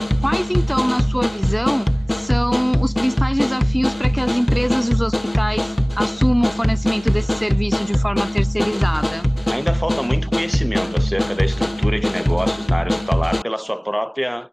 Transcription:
0.11 kick
0.21 snare
0.32 snare
0.54 kick, snare
0.66 snare
0.77 snare
0.88 snare
0.99 kick
1.21 snare
1.43 kick, snare
1.66 snare
1.87 kick
2.09 snare
2.30 kick
2.52 snare
2.74 kick
2.96 snare
3.07 snare
3.17 kick
3.39 snare
3.61 kick
3.83 snare
3.94 snare
4.04 kick
4.16 snare
4.27 snare
4.48 kick, snare
4.59 snare
4.70 snare
4.91 kick
5.13 snare
5.24 snare
5.35 kick
5.57 snare
5.67 snare
5.78 kick
5.89 snare
6.00 snare
6.21 kick
6.43 snare
6.64 kick
6.86 snare
7.08 kick, snare
7.18 snare
7.29 snare
7.51 kick
7.72 snare
7.94 kick
8.16 snare
8.27 snare
8.38 kick
8.60 snare
8.71 snare
8.81 kick
8.93 snare
9.03 snare
9.24 kick
9.35 snare
9.46 snare
9.67 kick
9.89 snare
10.00 snare
10.11 kick
10.32 snare
10.54 kick
10.75 snare
10.97 kick
11.19 snare
11.40 kick
11.50 snare
11.61 snare
11.72 snare
11.83 kick
12.03 snare
12.14 snare
12.26 kick
12.36 snare
12.46 snare
12.57 snare
12.69 kick
12.89 snare
13.12 kick
13.22 snare
13.32 snare

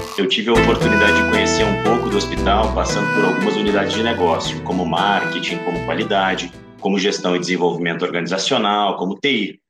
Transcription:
0.55 A1 E3 A3 C4 E4 A4 C5, cowbell, high conga, long guiro, claves, maracas
0.81 E2 B2 E3 G3 B3 E4 B4 E5, cowbell, long guiro, maracas
1.06 E3 G3 B3 E4, claves, maracas
1.33 E3 E4 A4 E5, cowbell, high conga, short guiro, maracas
1.58 B1 G3 B3 E4, short guiro, maracas
1.84 G3 G4 B4, muted steel-string acoustic guitar stroke, cowbell, high conga, low conga, long guiro, claves, maracas
2.11 G3 B3 E4, maracas
2.36 B1 B2 E3 G3 B3 E4 G4 B4, cowbell, high conga, short guiro, maracas
2.63 F#3 G3 B3 E4 F#4 A4, cowbell, high conga, short guiro, maracas
2.83 C5
2.88 B2 D#3 A3 B3 F#4 B4, cowbell, high conga, long guiro, claves, maracas
3.14 D#3 A3 B3 D#4 F#4 D#5
3.41 F#3 F#4 A4, cowbell, high conga, short guiro, claves, maracas
3.66 F#2 D#3 A3 B3 D#4 F#4 D#5, cowbell, high conga, short guiro, maracas
3.92 B4, muted steel-string acoustic guitar stroke, cowbell, high conga, long guiro, maracas
4.18 F#3 A3 B3 F#4 A4, high conga
4.44 E2 B2 D#3 A3 B3 F#4, cowbell, high conga, short guiro, claves, maracas
4.71 E3 A3 B3 E4 F#4 E5, high conga, short guiro, maracas
4.96 B2 E3 G3 B3 E4 B4 E5, cowbell, long guiro, maracas
5.22 E3 G3 B3 E4, high conga, claves
5.48 E3 E4 A4 E5, cowbell, high conga, short guiro, maracas
5.74 B1 G3 B3 E4, high conga, short guiro, maracas
6.01 G3 G4 B4, muted steel-string acoustic guitar stroke, cowbell, high conga, low conga, long guiro, claves, maracas
6.26 G3 B3 E4
6.52 A1 B2 E3 G3 B3 E4 G4 B4, cowbell, high conga, short guiro, maracas
6.78 G3 A3 B3 E4 A4 C5, cowbell, high conga, short guiro, maracas
7.04 E3 A3 C4 E4 B4, cowbell, long guiro, claves, maracas
7.30 E3 A3 C4 E4 E5, maracas
7.57 A3 A4 C5, cowbell, high conga, short guiro, claves, maracas
7.83 E2 E3 A3 C4 E4 E5, cowbell, high conga, short guiro, maracas
8.08 F#4, muted steel-string acoustic guitar stroke, cowbell, high conga, long guiro, maracas
8.35 A3 C4 E4 A4 C5
8.60 A1 E3 A3 C4 E4, cowbell, high conga, short guiro, claves, maracas
8.87 E3 A3 C4 E4 E5, short guiro, maracas

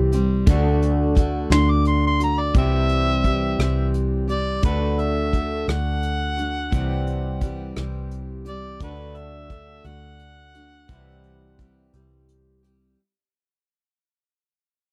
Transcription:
Already playing: C2 C3 E3 G3 C4 G4
0.12 G3 C4 G4, closed hi-hat
0.47 D2 D3 A3 D4 F#4, kick, closed hi-hat
0.82 closed hi-hat
1.15 D3 A3 D4 F#4, kick, closed hi-hat
1.50 D2 D3 A3 D4 F#4 C6, snare, closed hi-hat
1.71 D6
1.85 C6, closed hi-hat
2.07 C6
2.20 A3 D4 F#4, closed hi-hat
2.24 A#5
2.41 D5
2.55 C2 C3 E3 G3 C4 G4 E5, kick, closed hi-hat
2.89 closed hi-hat
3.24 E3 G3 C4 G4, kick, closed hi-hat
3.59 C2 C3 E3 G3 C4 G4, cross-stick, closed hi-hat
3.94 closed hi-hat
4.28 G3 C4 G4 D5, closed hi-hat
4.63 D2 D3 A3 D4 F#4 B4, kick, closed hi-hat
4.99 E5, closed hi-hat
5.32 D3 A3 D4 F#4, kick, closed hi-hat
5.68 D2 D3 A3 D4 F#4 F#5, cross-stick, closed hi-hat
6.03 closed hi-hat
6.37 A3 D4 F#4, closed hi-hat
6.72 C2 C3 E3 G3 C4 G4, kick, closed hi-hat
7.07 closed hi-hat
7.41 E3 G3 C4 G4, kick, closed hi-hat
7.76 C2 C3 E3 G3 C4 G4, cross-stick, closed hi-hat
8.11 closed hi-hat
8.45 G3 C4 G4 D5, closed hi-hat
8.80 D2 D3 A3 D4 F#4 B4, kick, closed hi-hat
9.15 E5, closed hi-hat
9.50 D3 A3 D4 F#4, kick, closed hi-hat
9.84 D2 D3 A3 D4 F#4 F#5, closed hi-hat
10.19 closed hi-hat
10.54 A3 D4 F#4, closed hi-hat
10.88 C2 C3 E3 G3 C4 E4 G4, kick, closed hi-hat
11.24 closed hi-hat
11.59 E3 G3 C4 G4, kick, closed hi-hat
11.93 C2 C3 E3 G3 C4 G4, closed hi-hat
12.29 closed hi-hat
12.63 G3 C4 G4, closed hi-hat

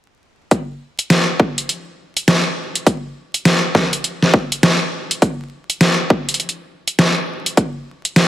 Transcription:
0.51 kick, closed hi-hat
0.99 closed hi-hat
1.10 snare, closed hi-hat
1.40 kick
1.58 closed hi-hat
1.69 closed hi-hat
2.17 closed hi-hat
2.28 snare, closed hi-hat
2.76 closed hi-hat
2.87 kick, closed hi-hat
3.34 closed hi-hat
3.45 snare, closed hi-hat
3.75 kick, snare
3.93 closed hi-hat
4.04 closed hi-hat
4.23 snare
4.34 kick
4.52 closed hi-hat
4.63 snare, closed hi-hat
5.11 closed hi-hat
5.22 kick, closed hi-hat
5.70 closed hi-hat
5.81 snare, closed hi-hat
6.10 kick
6.29 closed hi-hat
6.34 closed hi-hat
6.40 closed hi-hat
6.49 closed hi-hat
6.88 closed hi-hat
6.99 snare, closed hi-hat
7.46 closed hi-hat
7.57 kick, closed hi-hat
8.05 closed hi-hat
8.16 snare, closed hi-hat

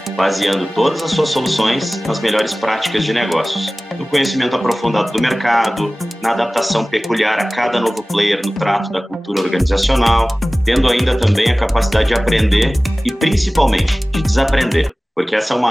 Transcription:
Already playing: D4 A#4 F5 G5
0.06 G3, closed hi-hat
0.19 percussion blips
0.30 G4
0.42 G3, percussion blips, cabasa
0.53 closed hi-hat
0.76 F3
0.99 closed hi-hat
1.12 G3, mid tom
1.35 G4, cabasa
1.46 G3, closed hi-hat, mid tom, percussion blips
1.58 A#3, closed hi-hat, cabasa
1.69 G3
1.82 F3, percussion blips
1.92 G3, closed hi-hat
2.05 G3, closed hi-hat, mid tom, percussion blips, cabasa
2.16 G3
2.28 cabasa
2.39 G4, closed hi-hat
2.51 G3, cabasa
2.85 F3, closed hi-hat, cabasa
2.98 mid tom
3.21 G3
3.32 closed hi-hat
3.44 G4, closed hi-hat, cabasa
3.55 G3
3.68 percussion blips, cabasa
3.79 closed hi-hat
3.91 F3, percussion blips
4.14 percussion blips, cabasa
4.25 G3, closed hi-hat
4.48 G4
4.61 G3
4.71 closed hi-hat
4.84 mid tom
4.95 F3
5.07 cabasa
5.18 closed hi-hat, mid tom, percussion blips
5.31 G3, closed hi-hat, cabasa
5.54 G4, percussion blips
5.65 G3, closed hi-hat
5.77 mid tom, percussion blips, cabasa
6.00 F3, cabasa
6.11 closed hi-hat
6.24 cabasa
6.34 G3
6.57 G4, closed hi-hat, cabasa
6.70 G3, mid tom
7.04 F3, closed hi-hat
7.17 closed hi-hat, cabasa
7.40 G3, percussion blips, cabasa
7.51 closed hi-hat
7.63 G4, percussion blips
7.74 G3
7.86 percussion blips, cabasa
7.97 closed hi-hat
8.10 F3, cabasa
8.44 G3, closed hi-hat, cabasa
8.56 mid tom
8.67 G4
8.79 G3
8.90 G3
9.13 F3
9.37 snare
9.49 G3
9.60 G1, kick, cabasa
9.72 G3
9.83 G1, closed hi-hat
9.96 G4, cabasa
10.06 G1 G3, finger snap, kick, cabasa
10.19 cabasa
10.30 closed hi-hat
10.42 F3, mid tom, cabasa
10.53 kick, cabasa
10.65 cabasa
10.76 G1 G3, closed hi-hat
10.89 closed hi-hat, cabasa
10.99 G4, finger snap, kick, cabasa
11.12 G3, percussion blips, cabasa
11.23 G2, closed hi-hat
11.35 percussion blips, cabasa
11.46 F3, kick, cabasa
11.58 percussion blips
11.69 G1, closed hi-hat
11.81 G3, cabasa
11.92 G1, finger snap, kick, cabasa
12.05 G4, cabasa
12.15 G3, closed hi-hat
12.28 mid tom, cabasa
12.39 kick, cabasa
12.51 A#1 F3, cabasa
12.62 closed hi-hat, mid tom, percussion blips
12.75 C2, closed hi-hat, cabasa
12.85 G3, finger snap, kick, cabasa
12.98 percussion blips, cabasa
13.09 G4, closed hi-hat
13.21 G3, mid tom, percussion blips, cabasa
13.32 G1, kick, cabasa
13.55 G1 F3, closed hi-hat
13.68 cabasa
13.78 G1, finger snap, kick, cabasa
13.91 G3, cabasa
14.02 closed hi-hat
14.14 G4, mid tom, cabasa
14.25 G3, kick, cabasa
14.38 cabasa
14.48 G1, closed hi-hat
14.61 F3, closed hi-hat, cabasa
14.71 finger snap, kick, cabasa
14.84 percussion blips, cabasa

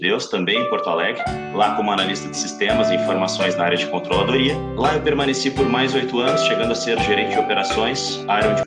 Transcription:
0.55 D5
1.19 F5
1.26 D2 D3 A3 D4 F#4 F#5, kick, closed hi-hat
1.61 A3 D4 F#4 F#5, closed hi-hat
1.98 D3 A3 D4, cross-stick, closed hi-hat
2.02 F#4
2.33 A3 D4 F#4, closed hi-hat
2.69 A1 D3 A3 D4 F#4 E5, kick, closed hi-hat
3.05 A3 D4 F#4, closed hi-hat
3.40 D3 A3 D5, cross-stick, closed hi-hat
3.44 D4 F#4
3.77 A3 D4 F#4, closed hi-hat
4.11 C2 C3 E3 G3 C4 G4 C5, kick, closed hi-hat
4.48 G3 C4 G4, closed hi-hat
4.84 E3 G3 C4 G4, cross-stick, closed hi-hat
5.20 G3 C4 G4, closed hi-hat
5.56 G1 C3 E3 G3 C4 G4, kick, closed hi-hat
5.91 G3 C4 G4, closed hi-hat
6.26 E3 G3 C4 E5, cross-stick, closed hi-hat
6.30 G4
6.63 G3 C4 G4, kick, closed hi-hat
6.97 G1 G2 D3 G3 B3 D4 G4 G5, kick, closed hi-hat
7.33 G3 B3 D4 G4 G5, closed hi-hat
7.69 D2 G3 B3 D4 G4, cross-stick, closed hi-hat
8.06 G3 B3 D4 G4, closed hi-hat
8.40 C#2 G2 G3 B3 D4 G4 E5, kick, closed hi-hat

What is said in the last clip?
Deus, também em Porto Alegre, lá como analista de sistemas e informações na área de controladoria. Lá eu permaneci por mais oito anos, chegando a ser gerente de operações, área onde